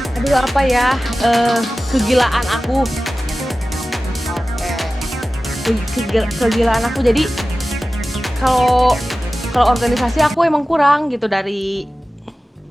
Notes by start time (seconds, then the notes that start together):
Already playing: A#3 C#4 F#4
0.05 kick, closed hi-hat
0.16 C#3, closed hi-hat
0.26 F#1 C#3, open hi-hat, ride
0.37 F#1, clap, closed hi-hat
0.48 A#3, kick, clap, closed hi-hat
0.59 F#3, closed hi-hat
0.70 F#1, open hi-hat, ride
0.80 F#1 C#4, closed hi-hat
0.91 A#3, kick, snare, closed hi-hat
1.02 A#3, snare, closed hi-hat
1.13 F#1, open hi-hat, ride
1.20 C#2 C#3, snare, closed hi-hat
1.34 C#3, snare, clap, closed hi-hat
1.45 C#3, snare, closed hi-hat
1.56 C#4, open hi-hat, ride
1.63 C#4, snare, closed hi-hat
1.78 D#4, kick, closed hi-hat, crash
1.89 D#3, closed hi-hat
1.99 D#2 D#3, open hi-hat, ride
2.10 D#2, open hi-hat
2.21 A#3, kick, clap, closed hi-hat
2.32 F#3, closed hi-hat
2.42 D#2, open hi-hat, ride
2.53 D#2 D#4, closed hi-hat
2.64 A#3, kick
2.75 A#3, closed hi-hat
2.85 D#1, open hi-hat, ride
2.96 D#2 A#3, closed hi-hat
3.07 A#3, kick, clap, closed hi-hat
3.18 clap, closed hi-hat
3.29 D#1 D#3, open hi-hat, ride
3.39 D#2 C4, closed hi-hat
3.50 kick, closed hi-hat
3.61 D#3, closed hi-hat
3.72 D#2 D#3, open hi-hat, ride
3.83 D#2, closed hi-hat
3.93 A#3, kick, clap, closed hi-hat
4.04 F#3, closed hi-hat
4.15 D#2, open hi-hat, ride
4.26 D#2 D#4, closed hi-hat
4.37 A#3, kick
4.47 A#3, closed hi-hat
4.58 D#1, open hi-hat, ride
4.69 D#2 A#3, closed hi-hat
4.80 A#3, kick, clap, closed hi-hat
4.91 closed hi-hat
5.01 D#1 D#3, open hi-hat, ride
5.12 D#2 C4, closed hi-hat
5.23 G#3 C#4 F4, kick, closed hi-hat
5.34 C#3, closed hi-hat
5.44 C#2 C#3, open hi-hat, ride
5.55 C#2, open hi-hat
5.66 G#3, kick, clap, closed hi-hat
5.77 F3, closed hi-hat
5.88 C#2, open hi-hat, ride
5.98 C#2 C#4, closed hi-hat
6.09 G#3, kick
6.20 G#3, closed hi-hat
6.31 G#1, open hi-hat, ride
6.42 C#2 G#3, closed hi-hat
6.52 kick, clap, closed hi-hat
6.63 clap, closed hi-hat
6.74 G#1 C#3, open hi-hat, ride
6.85 C#2 C4, closed hi-hat
6.96 kick, closed hi-hat
7.06 C#3, closed hi-hat
7.17 C#2 C#3, open hi-hat, ride
7.28 C#2, open hi-hat
7.39 G#3, kick, clap, closed hi-hat
7.49 F3, closed hi-hat
7.60 C#2, open hi-hat, ride
7.71 C#2 C#4, closed hi-hat
7.82 G#3, kick, closed hi-hat
7.93 G#3, closed hi-hat
8.03 G#1, open hi-hat, ride
8.14 C#2 G#3, closed hi-hat
8.25 kick, clap, closed hi-hat
8.36 closed hi-hat
8.47 G#1 C#3, open hi-hat, ride
8.57 C#2 C4, closed hi-hat
8.68 A#3 C#4 G#4, kick, closed hi-hat
8.79 C#3, closed hi-hat
8.90 A#1 C#3, open hi-hat, ride
9.01 A#1, open hi-hat
9.11 G#3, kick, clap, closed hi-hat
9.22 F3, closed hi-hat
9.33 A#1, open hi-hat, ride
9.44 A#1 A#3, closed hi-hat
9.54 G#3, kick
9.65 G#3, closed hi-hat
9.76 A#2, open hi-hat, ride
9.87 A#1 G#3, closed hi-hat
9.98 kick, clap, closed hi-hat
10.08 clap, closed hi-hat
10.19 A#2 C#3, open hi-hat, ride
10.30 A#1 G#3, closed hi-hat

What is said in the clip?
Aduh apa ya? Uh, kegilaan aku. Oke. Okay. Ke, ke, kegilaan aku. Jadi kalau kalau organisasi aku emang kurang gitu dari